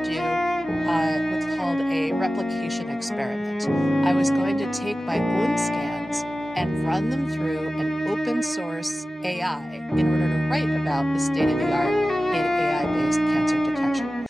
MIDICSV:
0, 0, Header, 1, 3, 480
1, 0, Start_track
1, 0, Key_signature, -6, "minor"
1, 0, Tempo, 955414
1, 346, Time_signature, 6, 3, 24, 8
1, 1305, Tempo, 1067616
1, 1785, Tempo, 988468
1, 3225, Tempo, 1032702
1, 3705, Tempo, 1084991
1, 4185, Tempo, 1174168
1, 4665, Tempo, 1013514
1, 5145, Tempo, 949367
1, 6829, End_track
2, 0, Start_track
2, 0, Title_t, "Cello"
2, 0, Program_c, 0, 42
2, 0, Note_on_c, 0, 63, 61
2, 93, Note_on_c, 0, 65, 59
2, 100, Note_off_c, 0, 63, 0
2, 331, Note_off_c, 0, 65, 0
2, 334, Note_on_c, 0, 63, 66
2, 817, Note_on_c, 0, 61, 63
2, 824, Note_off_c, 0, 63, 0
2, 1046, Note_off_c, 0, 61, 0
2, 1049, Note_on_c, 0, 58, 71
2, 1530, Note_on_c, 0, 56, 61
2, 1537, Note_off_c, 0, 58, 0
2, 1771, Note_on_c, 0, 61, 76
2, 1778, Note_off_c, 0, 56, 0
2, 2258, Note_on_c, 0, 59, 58
2, 2265, Note_off_c, 0, 61, 0
2, 2489, Note_on_c, 0, 62, 67
2, 2496, Note_off_c, 0, 59, 0
2, 2959, Note_off_c, 0, 62, 0
2, 2962, Note_on_c, 0, 62, 51
2, 3211, Note_on_c, 0, 63, 55
2, 3219, Note_off_c, 0, 62, 0
2, 4420, Note_off_c, 0, 63, 0
2, 4422, Note_on_c, 0, 58, 50
2, 4653, Note_on_c, 0, 63, 70
2, 4659, Note_off_c, 0, 58, 0
2, 5128, Note_on_c, 0, 61, 65
2, 5136, Note_off_c, 0, 63, 0
2, 5374, Note_on_c, 0, 63, 61
2, 5382, Note_off_c, 0, 61, 0
2, 5493, Note_on_c, 0, 65, 63
2, 5500, Note_off_c, 0, 63, 0
2, 5609, Note_on_c, 0, 68, 69
2, 5616, Note_off_c, 0, 65, 0
2, 5729, Note_on_c, 0, 66, 70
2, 5736, Note_off_c, 0, 68, 0
2, 5848, Note_on_c, 0, 65, 75
2, 5856, Note_off_c, 0, 66, 0
2, 6084, Note_on_c, 0, 63, 81
2, 6092, Note_off_c, 0, 65, 0
2, 6572, Note_on_c, 0, 61, 71
2, 6580, Note_off_c, 0, 63, 0
2, 6687, Note_on_c, 0, 59, 64
2, 6694, Note_off_c, 0, 61, 0
2, 6810, Note_off_c, 0, 59, 0
2, 6813, Note_on_c, 0, 58, 80
2, 6829, Note_off_c, 0, 58, 0
2, 6829, End_track
3, 0, Start_track
3, 0, Title_t, "Grand piano"
3, 0, Program_c, 1, 0
3, 0, Control_c, 1, 64, 127
3, 0, Note_on_c, 1, 35, 44
3, 0, Note_on_c, 1, 54, 30
3, 0, Note_on_c, 1, 59, 30
3, 0, Note_on_c, 1, 63, 30
3, 326, Note_off_c, 1, 35, 0
3, 326, Note_off_c, 1, 54, 0
3, 327, Note_off_c, 1, 59, 0
3, 330, Note_off_c, 1, 63, 0
3, 344, Note_on_c, 1, 34, 45
3, 354, Control_c, 1, 64, 0
3, 443, Control_c, 1, 64, 127
3, 1038, Note_off_c, 1, 34, 0
3, 1055, Note_on_c, 1, 54, 37
3, 1061, Note_on_c, 1, 61, 43
3, 1765, Note_off_c, 1, 54, 0
3, 1767, Note_off_c, 1, 61, 0
3, 1788, Note_on_c, 1, 32, 48
3, 1789, Note_on_c, 1, 53, 34
3, 1792, Note_on_c, 1, 56, 35
3, 1793, Control_c, 1, 64, 0
3, 1793, Note_on_c, 1, 59, 35
3, 1890, Control_c, 1, 64, 127
3, 2488, Note_off_c, 1, 32, 0
3, 2488, Note_off_c, 1, 53, 0
3, 2490, Note_off_c, 1, 56, 0
3, 2490, Note_off_c, 1, 59, 0
3, 2506, Note_on_c, 1, 34, 47
3, 2506, Note_on_c, 1, 53, 36
3, 2509, Note_on_c, 1, 56, 36
3, 2509, Note_on_c, 1, 58, 34
3, 2513, Control_c, 1, 64, 0
3, 2597, Control_c, 1, 64, 127
3, 3195, Note_on_c, 1, 39, 37
3, 3200, Note_on_c, 1, 51, 26
3, 3204, Note_off_c, 1, 34, 0
3, 3204, Note_off_c, 1, 53, 0
3, 3205, Note_off_c, 1, 56, 0
3, 3205, Note_off_c, 1, 58, 0
3, 3207, Note_on_c, 1, 54, 28
3, 3214, Note_on_c, 1, 58, 26
3, 3232, Control_c, 1, 64, 0
3, 3298, Control_c, 1, 64, 127
3, 4635, Note_off_c, 1, 39, 0
3, 4637, Note_off_c, 1, 51, 0
3, 4640, Note_off_c, 1, 54, 0
3, 4643, Note_off_c, 1, 58, 0
3, 4661, Note_on_c, 1, 51, 33
3, 4663, Note_on_c, 1, 39, 48
3, 4664, Note_on_c, 1, 54, 32
3, 4667, Note_on_c, 1, 58, 35
3, 4673, Control_c, 1, 64, 0
3, 4767, Control_c, 1, 64, 127
3, 5361, Note_off_c, 1, 51, 0
3, 5362, Note_off_c, 1, 39, 0
3, 5363, Note_off_c, 1, 54, 0
3, 5365, Note_off_c, 1, 58, 0
3, 5381, Note_on_c, 1, 51, 39
3, 5382, Note_on_c, 1, 35, 53
3, 5388, Note_on_c, 1, 54, 39
3, 5389, Note_on_c, 1, 59, 38
3, 5390, Control_c, 1, 64, 0
3, 5462, Control_c, 1, 64, 127
3, 6085, Note_off_c, 1, 35, 0
3, 6085, Note_off_c, 1, 51, 0
3, 6088, Note_off_c, 1, 54, 0
3, 6089, Note_off_c, 1, 59, 0
3, 6107, Note_on_c, 1, 34, 51
3, 6113, Control_c, 1, 64, 0
3, 6199, Control_c, 1, 64, 127
3, 6804, Note_off_c, 1, 34, 0
3, 6829, End_track
0, 0, End_of_file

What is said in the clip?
do uh, what's called a replication experiment. I was going to take my own scans and run them through an open source AI in order to write about the state of the art in AI based cancer detection.